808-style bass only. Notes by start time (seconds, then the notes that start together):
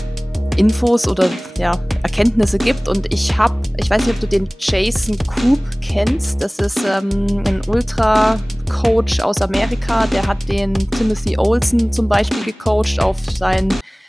Already playing: D#1
0.35 C#2
1.56 D#1
1.91 D#1
2.43 D#1
3.12 C#2
3.64 D#1
3.99 D#1
4.68 D#1
5.20 D#1
5.90 C#2
7.11 D#1
7.46 D#1
7.98 D#1
8.67 C#2
9.54 F1
10.23 D#1
11.27 C#2
12.66 C#2
13.01 D#1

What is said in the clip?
Infos oder ja, Erkenntnisse gibt. Und ich habe, ich weiß nicht, ob du den Jason Coop kennst. Das ist ähm, ein Ultra-Coach aus Amerika. Der hat den Timothy Olsen zum Beispiel gecoacht auf seinen